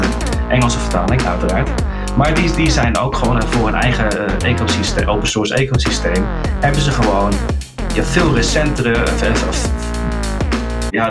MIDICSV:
0, 0, Header, 1, 3, 480
1, 0, Start_track
1, 0, Key_signature, -2, "minor"
1, 0, Tempo, 582524
1, 1470, Time_signature, 4, 2, 24, 8
1, 8990, End_track
2, 0, Start_track
2, 0, Title_t, "Analog synth bass"
2, 0, Program_c, 0, 38
2, 0, Note_on_c, 0, 34, 96
2, 151, Note_off_c, 0, 34, 0
2, 173, Note_on_c, 0, 34, 98
2, 668, Note_off_c, 0, 34, 0
2, 668, Note_on_c, 0, 33, 98
2, 871, Note_off_c, 0, 33, 0
2, 892, Note_on_c, 0, 34, 99
2, 1350, Note_off_c, 0, 34, 0
2, 1373, Note_on_c, 0, 34, 98
2, 1454, Note_off_c, 0, 34, 0
2, 1469, Note_on_c, 0, 31, 100
2, 1830, Note_off_c, 0, 31, 0
2, 1854, Note_on_c, 0, 31, 94
2, 2175, Note_off_c, 0, 31, 0
2, 2191, Note_on_c, 0, 34, 99
2, 2311, Note_off_c, 0, 34, 0
2, 2575, Note_on_c, 0, 29, 98
2, 2895, Note_off_c, 0, 29, 0
2, 2913, Note_on_c, 0, 29, 98
2, 3136, Note_off_c, 0, 29, 0
2, 3154, Note_on_c, 0, 31, 96
2, 3376, Note_off_c, 0, 31, 0
2, 3536, Note_on_c, 0, 29, 100
2, 3616, Note_off_c, 0, 29, 0
2, 3633, Note_on_c, 0, 41, 98
2, 3992, Note_off_c, 0, 41, 0
2, 4014, Note_on_c, 0, 29, 100
2, 4335, Note_off_c, 0, 29, 0
2, 4830, Note_on_c, 0, 33, 100
2, 5295, Note_off_c, 0, 33, 0
2, 5310, Note_on_c, 0, 31, 99
2, 5671, Note_off_c, 0, 31, 0
2, 5693, Note_on_c, 0, 31, 96
2, 6014, Note_off_c, 0, 31, 0
2, 6028, Note_on_c, 0, 34, 100
2, 6150, Note_off_c, 0, 34, 0
2, 6414, Note_on_c, 0, 29, 99
2, 6735, Note_off_c, 0, 29, 0
2, 6751, Note_on_c, 0, 29, 99
2, 6975, Note_off_c, 0, 29, 0
2, 6991, Note_on_c, 0, 31, 100
2, 7215, Note_off_c, 0, 31, 0
2, 7373, Note_on_c, 0, 34, 102
2, 7455, Note_off_c, 0, 34, 0
2, 7471, Note_on_c, 0, 34, 101
2, 7831, Note_off_c, 0, 34, 0
2, 7855, Note_on_c, 0, 34, 98
2, 8350, Note_off_c, 0, 34, 0
2, 8350, Note_on_c, 0, 33, 98
2, 8551, Note_off_c, 0, 33, 0
2, 8574, Note_on_c, 0, 34, 100
2, 8990, Note_off_c, 0, 34, 0
2, 8990, End_track
3, 0, Start_track
3, 0, Title_t, "Drums"
3, 29, Note_on_c, 9, 38, 124
3, 29, Note_on_c, 9, 42, 38
3, 101, Note_off_c, 9, 42, 0
3, 101, Note_on_c, 9, 42, 49
3, 112, Note_off_c, 9, 38, 0
3, 171, Note_off_c, 9, 42, 0
3, 171, Note_on_c, 9, 42, 63
3, 218, Note_off_c, 9, 42, 0
3, 218, Note_on_c, 9, 42, 66
3, 268, Note_off_c, 9, 42, 0
3, 268, Note_on_c, 9, 42, 68
3, 269, Note_on_c, 9, 36, 110
3, 350, Note_off_c, 9, 42, 0
3, 351, Note_off_c, 9, 36, 0
3, 508, Note_on_c, 9, 42, 85
3, 590, Note_off_c, 9, 42, 0
3, 749, Note_on_c, 9, 42, 70
3, 832, Note_off_c, 9, 42, 0
3, 892, Note_on_c, 9, 36, 112
3, 893, Note_on_c, 9, 42, 40
3, 974, Note_off_c, 9, 36, 0
3, 975, Note_off_c, 9, 42, 0
3, 988, Note_on_c, 9, 38, 127
3, 988, Note_on_c, 9, 42, 87
3, 1071, Note_off_c, 9, 38, 0
3, 1071, Note_off_c, 9, 42, 0
3, 1229, Note_on_c, 9, 42, 70
3, 1312, Note_off_c, 9, 42, 0
3, 1469, Note_on_c, 9, 36, 127
3, 1470, Note_on_c, 9, 42, 82
3, 1551, Note_off_c, 9, 36, 0
3, 1552, Note_off_c, 9, 42, 0
3, 1711, Note_on_c, 9, 42, 71
3, 1793, Note_off_c, 9, 42, 0
3, 1853, Note_on_c, 9, 42, 38
3, 1935, Note_off_c, 9, 42, 0
3, 1950, Note_on_c, 9, 38, 127
3, 1950, Note_on_c, 9, 42, 83
3, 2033, Note_off_c, 9, 38, 0
3, 2033, Note_off_c, 9, 42, 0
3, 2094, Note_on_c, 9, 42, 62
3, 2176, Note_off_c, 9, 42, 0
3, 2191, Note_on_c, 9, 42, 67
3, 2273, Note_off_c, 9, 42, 0
3, 2332, Note_on_c, 9, 36, 115
3, 2415, Note_off_c, 9, 36, 0
3, 2431, Note_on_c, 9, 42, 85
3, 2514, Note_off_c, 9, 42, 0
3, 2673, Note_on_c, 9, 40, 52
3, 2673, Note_on_c, 9, 42, 67
3, 2756, Note_off_c, 9, 40, 0
3, 2756, Note_off_c, 9, 42, 0
3, 2815, Note_on_c, 9, 42, 39
3, 2898, Note_off_c, 9, 42, 0
3, 2910, Note_on_c, 9, 38, 127
3, 2910, Note_on_c, 9, 42, 83
3, 2992, Note_off_c, 9, 38, 0
3, 2992, Note_off_c, 9, 42, 0
3, 3149, Note_on_c, 9, 42, 67
3, 3232, Note_off_c, 9, 42, 0
3, 3389, Note_on_c, 9, 42, 82
3, 3472, Note_off_c, 9, 42, 0
3, 3534, Note_on_c, 9, 40, 49
3, 3616, Note_off_c, 9, 40, 0
3, 3630, Note_on_c, 9, 42, 66
3, 3712, Note_off_c, 9, 42, 0
3, 3774, Note_on_c, 9, 42, 36
3, 3856, Note_off_c, 9, 42, 0
3, 3869, Note_on_c, 9, 38, 127
3, 3869, Note_on_c, 9, 42, 81
3, 3952, Note_off_c, 9, 38, 0
3, 3952, Note_off_c, 9, 42, 0
3, 4013, Note_on_c, 9, 42, 60
3, 4096, Note_off_c, 9, 42, 0
3, 4109, Note_on_c, 9, 36, 108
3, 4109, Note_on_c, 9, 42, 65
3, 4191, Note_off_c, 9, 36, 0
3, 4192, Note_off_c, 9, 42, 0
3, 4350, Note_on_c, 9, 42, 79
3, 4432, Note_off_c, 9, 42, 0
3, 4591, Note_on_c, 9, 42, 65
3, 4674, Note_off_c, 9, 42, 0
3, 4733, Note_on_c, 9, 36, 113
3, 4734, Note_on_c, 9, 42, 37
3, 4815, Note_off_c, 9, 36, 0
3, 4817, Note_off_c, 9, 42, 0
3, 4831, Note_on_c, 9, 38, 127
3, 4831, Note_on_c, 9, 42, 80
3, 4913, Note_off_c, 9, 38, 0
3, 4913, Note_off_c, 9, 42, 0
3, 5072, Note_on_c, 9, 42, 66
3, 5155, Note_off_c, 9, 42, 0
3, 5309, Note_on_c, 9, 36, 118
3, 5313, Note_on_c, 9, 46, 42
3, 5392, Note_off_c, 9, 36, 0
3, 5396, Note_off_c, 9, 46, 0
3, 5456, Note_on_c, 9, 46, 20
3, 5471, Note_off_c, 9, 46, 0
3, 5471, Note_on_c, 9, 46, 17
3, 5503, Note_off_c, 9, 46, 0
3, 5503, Note_on_c, 9, 46, 11
3, 5519, Note_off_c, 9, 46, 0
3, 5519, Note_on_c, 9, 46, 9
3, 5535, Note_off_c, 9, 46, 0
3, 5535, Note_on_c, 9, 46, 8
3, 5553, Note_off_c, 9, 46, 0
3, 5553, Note_on_c, 9, 46, 76
3, 5636, Note_off_c, 9, 46, 0
3, 5695, Note_on_c, 9, 46, 32
3, 5778, Note_off_c, 9, 46, 0
3, 5792, Note_on_c, 9, 38, 124
3, 5792, Note_on_c, 9, 46, 43
3, 5874, Note_off_c, 9, 38, 0
3, 5874, Note_off_c, 9, 46, 0
3, 5935, Note_on_c, 9, 46, 21
3, 6018, Note_off_c, 9, 46, 0
3, 6032, Note_on_c, 9, 46, 76
3, 6114, Note_off_c, 9, 46, 0
3, 6173, Note_on_c, 9, 36, 112
3, 6176, Note_on_c, 9, 46, 32
3, 6255, Note_off_c, 9, 36, 0
3, 6258, Note_off_c, 9, 46, 0
3, 6272, Note_on_c, 9, 46, 42
3, 6355, Note_off_c, 9, 46, 0
3, 6416, Note_on_c, 9, 46, 22
3, 6499, Note_off_c, 9, 46, 0
3, 6511, Note_on_c, 9, 40, 50
3, 6511, Note_on_c, 9, 46, 73
3, 6593, Note_off_c, 9, 40, 0
3, 6593, Note_off_c, 9, 46, 0
3, 6655, Note_on_c, 9, 46, 32
3, 6738, Note_off_c, 9, 46, 0
3, 6752, Note_on_c, 9, 38, 119
3, 6752, Note_on_c, 9, 46, 44
3, 6834, Note_off_c, 9, 38, 0
3, 6834, Note_off_c, 9, 46, 0
3, 6894, Note_on_c, 9, 46, 22
3, 6976, Note_off_c, 9, 46, 0
3, 6990, Note_on_c, 9, 46, 76
3, 7073, Note_off_c, 9, 46, 0
3, 7135, Note_on_c, 9, 46, 32
3, 7217, Note_off_c, 9, 46, 0
3, 7231, Note_on_c, 9, 46, 45
3, 7314, Note_off_c, 9, 46, 0
3, 7374, Note_on_c, 9, 40, 53
3, 7374, Note_on_c, 9, 46, 22
3, 7456, Note_off_c, 9, 40, 0
3, 7456, Note_off_c, 9, 46, 0
3, 7470, Note_on_c, 9, 46, 80
3, 7553, Note_off_c, 9, 46, 0
3, 7614, Note_on_c, 9, 46, 33
3, 7697, Note_off_c, 9, 46, 0
3, 7713, Note_on_c, 9, 38, 118
3, 7713, Note_on_c, 9, 46, 44
3, 7795, Note_off_c, 9, 38, 0
3, 7795, Note_off_c, 9, 46, 0
3, 7856, Note_on_c, 9, 46, 21
3, 7939, Note_off_c, 9, 46, 0
3, 7950, Note_on_c, 9, 36, 101
3, 7951, Note_on_c, 9, 46, 77
3, 8033, Note_off_c, 9, 36, 0
3, 8034, Note_off_c, 9, 46, 0
3, 8095, Note_on_c, 9, 46, 34
3, 8178, Note_off_c, 9, 46, 0
3, 8192, Note_on_c, 9, 46, 44
3, 8274, Note_off_c, 9, 46, 0
3, 8336, Note_on_c, 9, 46, 23
3, 8419, Note_off_c, 9, 46, 0
3, 8432, Note_on_c, 9, 46, 78
3, 8514, Note_off_c, 9, 46, 0
3, 8574, Note_on_c, 9, 36, 105
3, 8576, Note_on_c, 9, 46, 33
3, 8657, Note_off_c, 9, 36, 0
3, 8658, Note_off_c, 9, 46, 0
3, 8673, Note_on_c, 9, 38, 119
3, 8673, Note_on_c, 9, 46, 47
3, 8756, Note_off_c, 9, 38, 0
3, 8756, Note_off_c, 9, 46, 0
3, 8816, Note_on_c, 9, 46, 22
3, 8898, Note_off_c, 9, 46, 0
3, 8913, Note_on_c, 9, 46, 77
3, 8990, Note_off_c, 9, 46, 0
3, 8990, End_track
0, 0, End_of_file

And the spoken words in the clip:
de Engelse vertaling, uiteraard. Maar die, die zijn ook gewoon voor hun eigen ecosysteem, open source ecosysteem, hebben ze gewoon ja, veel recentere ja,